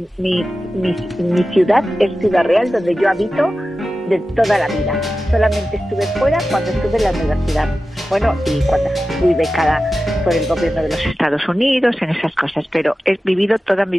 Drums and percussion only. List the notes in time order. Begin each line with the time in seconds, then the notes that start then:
4.29 brush sweep, kick
4.44 snare, ride
4.53 hi-hat pedal
4.68 snare
4.78 brush sweep, kick
5.02 snare, hi-hat pedal
5.17 snare
5.26 brush sweep, kick
5.51 snare, hi-hat pedal
5.76 brush sweep, kick
6.00 snare, hi-hat pedal
6.15 snare
6.25 brush sweep, kick
6.39 snare, ride
6.49 hi-hat pedal
6.64 snare
6.74 brush sweep, kick
6.98 snare, hi-hat pedal
7.13 snare
7.23 brush sweep, kick
7.48 snare, hi-hat pedal
7.72 brush sweep, kick
7.97 snare, hi-hat pedal
8.11 snare
8.21 brush sweep, kick
8.45 snare, hi-hat pedal
8.60 kick, ride
8.71 brush sweep
8.95 snare, hi-hat pedal
9.10 snare
9.19 brush sweep, kick
9.43 snare, hi-hat pedal
9.58 snare
9.68 brush sweep, kick
9.92 snare, hi-hat pedal
10.06 snare
10.16 brush sweep, kick
10.30 snare, ride
10.41 hi-hat pedal
10.56 snare
10.66 brush sweep, kick
10.90 snare, hi-hat pedal